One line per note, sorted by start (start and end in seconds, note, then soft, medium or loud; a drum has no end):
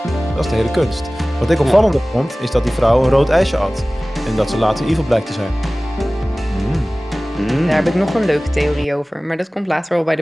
0.00 0.12 C4 medium
0.00 1.19 D4 medium
0.00 1.90 D4 medium
0.00 4.85 C5 medium
0.00 0.44 D5 medium
0.00 1.90 F5 medium
0.05 1.16 D2 medium
0.05 1.90 F3 medium
0.05 1.91 A3 medium
0.05 2.43 G4 medium
0.05 ride medium
0.10 1.92 C4 medium
0.10 1.94 D4 loud
0.30 kick medium
0.45 2.64 A4 medium
0.45 ride medium
0.68 ride soft
0.82 kick medium
0.82 ride medium
1.19 1.91 D2 medium
1.19 1.56 D4 medium
1.19 snare loud
1.19 ride medium
1.42 snare soft
1.56 4.15 D4 medium
1.56 ride medium
1.78 kick medium
1.93 7.82 A3 medium
1.93 7.82 G4 medium
1.93 kick loud
1.93 ride medium
2.30 4.15 D5 medium
2.30 ride medium
2.53 3.02 A1 medium
2.67 snare loud
2.67 ride medium
2.89 kick medium
3.01 4.47 G3 medium
3.01 4.49 A3 medium
3.01 6.04 C4 medium
3.01 ride medium
3.05 3.76 A1 loud
3.05 4.50 C4 medium
3.05 4.51 G4 medium
3.41 5.61 A4 medium
3.41 kick loud
3.41 ride medium
3.78 4.87 E1 medium
3.78 kick loud
3.78 ride medium
4.01 snare soft
4.15 5.26 D4 medium
4.15 snare loud
4.15 open hi-hat medium
4.38 snare medium
4.49 5.95 G3 medium
4.49 5.97 A3 medium
4.49 6.37 D5 medium
4.49 ride medium
4.55 5.98 C4 medium
4.55 5.99 F4 medium
4.76 snare soft
4.90 7.83 F4 medium
4.90 kick loud
4.90 ride medium
5.12 ride soft
5.26 7.11 D4 medium
5.26 ride medium
5.49 5.98 A1 medium
5.63 snare loud
5.63 ride medium
5.98 6.34 A1 medium
5.98 7.82 G3 medium
5.98 7.84 A3 medium
5.98 8.36 G4 medium
5.98 ride medium
6.03 7.84 C4 medium
6.03 7.87 F4 medium
6.23 kick medium
6.37 7.88 A1 medium
6.37 8.57 A4 medium
6.37 ride medium
6.60 ride soft
6.75 kick medium
6.75 ride medium
7.11 7.48 D4 medium
7.11 snare loud
7.11 ride medium
7.35 snare soft
7.48 8.84 D4 medium
7.48 snare loud
7.48 ride medium
7.71 snare loud
7.71 ride medium
7.85 8.41 C2 medium
7.85 8.20 G3 medium
7.85 8.21 C4 medium
7.85 8.84 C4 medium
7.85 8.84 D4 medium
7.85 8.21 D4 medium
7.85 8.84 E4 medium
7.85 8.22 E4 medium
7.85 snare loud
7.85 ride medium
8.08 snare loud
8.08 ride medium
8.23 8.84 D5 medium
8.23 ride medium
8.46 8.84 C2 loud
8.60 snare loud
8.60 ride medium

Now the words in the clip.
Dat is de hele kunst. Wat ik opvallender vond, is dat die vrouw een rood ijsje had. En dat ze later evil blijkt te zijn. Mm, Hmm. Daar heb ik nog een leuke theorie over, maar dat komt later wel bij de